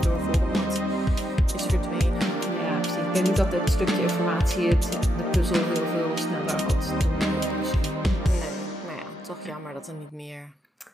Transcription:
Already playing: D#2 G3 C4 D#4 C5 D#5
0.03 kick, shaker
0.34 kick, closed hi-hat
0.55 snare
0.76 closed hi-hat
1.07 kick
1.17 open hi-hat
1.38 F3 A#3 D4 G4 D5, kick
1.49 shaker
1.59 closed hi-hat
1.70 kick, shaker
2.01 kick, closed hi-hat
2.21 snare, clap
2.42 closed hi-hat
2.84 open hi-hat
3.05 A3 A4
3.15 shaker
3.26 closed hi-hat
3.36 kick, shaker
3.67 kick, closed hi-hat
3.88 snare, clap
4.09 closed hi-hat
4.41 kick
4.51 open hi-hat
4.72 A#3 D#4 G4 D#5, kick
4.82 shaker
4.92 closed hi-hat
5.03 kick, shaker
5.34 kick, closed hi-hat
5.55 snare, clap
5.76 closed hi-hat
6.17 open hi-hat
6.38 D#2 G3 C4 D#4 C5
6.49 closed hi-hat, shaker
6.59 closed hi-hat
6.70 kick, shaker
7.01 kick, closed hi-hat
7.22 snare, clap
7.42 closed hi-hat
7.74 kick
7.84 open hi-hat
8.05 G3 D4 F4 A#4 D5, kick, snare
8.26 kick, crash

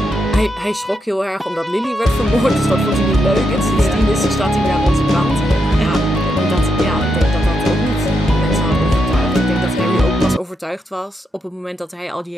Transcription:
Already playing: G#2 D#3 G#3 B3 D#4 G#4 B4 C#5
0.11 G#1 G#3 B4, ride
0.34 kick, crash
1.41 B4
1.84 C#5
2.06 C#1 C#2 G#2 C#3 G#3 D#4 C#5, kick, crash, cowbell
2.27 G#1 C#3 G#3 D#4 D#5, kick, crash
2.49 C#1 G#2 C#3 G#3 D#4 E5, snare, cowbell, crash
2.71 C#2 G#2 C#3 G#3 D#4 E5, crash
2.92 B1 C#2 G#2 C#3 G#3 D#4 C#5, cowbell, crash
3.14 C#1 D#5, kick, crash
3.35 G#1 C#2 G#2 C#3 G#3 D#4, snare, cowbell, crash
3.57 G#1 C#3 G#3 D#4 C#5, crash
3.79 C#1 C#2 G#2 C#3 G#3 D#4 D#5, kick, cowbell, crash
4.01 C#1 C#3 G#3 D#4, kick, crash
4.22 C#1 G#2 C#3 G#3 D#4, snare, cowbell, crash
4.42 C#1 G#2 C#3 G#3 D#4 G#4, crash
4.46 C#2 C#3
4.65 C#1 C#2 G#2 C#3 G#3 D#4, cowbell, crash
4.86 C#1 C#5, kick, crash
5.07 C#1 C#2 G#2 C#3 G#3 D#4, snare, cowbell, crash
5.29 A1 C#3 G#3 D#4 B4, crash
5.50 G#1 G#2 D#3 G#3 B3 D#4 G#4 B4, kick, cowbell, crash
5.72 D#2 G#3 B3 D#4 G#4 D#5, kick, crash
5.93 G#1 G#3 B3 D#4 G#4, snare, cowbell, crash
6.15 D#3 G#3 B3 D#4 G#4 C#5, crash
6.19 G#2
6.35 F#2 G#2 D#3 G#3 B3 D#4 G#4 D#5, cowbell, crash
6.57 G#1, kick, crash
6.78 D#1 G#2 D#3 G#3 B3 D#4 G#4, snare, cowbell, crash
6.99 D#2 G#3 B3 D#4 G#4 F#5, crash
7.21 G#1 G#2 D#3 G#3 B3 D#4 G#4, kick, cowbell, crash
7.25 G#5
7.42 G#1 G#3 B3 D#4 G#4, kick, crash
7.63 G#1 G#3 B3 D#4 G#4, snare, cowbell, crash
7.84 G#1 G#2 D#3 G#3 B3 D#4 G#4, crash
8.05 G#1 G#2 D#3 G#3 B3 D#4 G#4, cowbell, crash
8.28 G#1 B4, kick, crash
8.49 G#1 G#2 D#3 G#3 B3 D#4 G#4, snare, cowbell
8.71 G#1 G#3 B3 D#4 G#4 C#5, mid tom
8.82 floor tom
8.91 B1 B2 F#3 B3 D#4 F#4 B4, kick, cowbell, crash
9.13 F#2 B3 D#4 F#4 B4 D#5, kick, crash
9.34 B1 B3 D#4 F#4 B4 F#5, snare, cowbell, crash
9.56 B2 F#3 B3 D#4 F#4 B4 F#5, crash
9.77 A2 B2 F#3 B3 D#4 F#4 B4 C#5, cowbell, crash
9.99 B1 D#5, kick, crash
10.19 F#1 B2 F#3 B3 D#4 F#4 B4, snare, cowbell, crash

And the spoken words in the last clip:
hij, hij schrok heel erg omdat Lily werd vermoord, dus dat vond hij niet leuk. En sindsdien Ja. is, staat hij weer aan onze kant. Ja, dat, ja, ik denk dat dat ook niet mensen had overtuigd. Ik denk dat Harry ook pas overtuigd was op het moment dat hij al die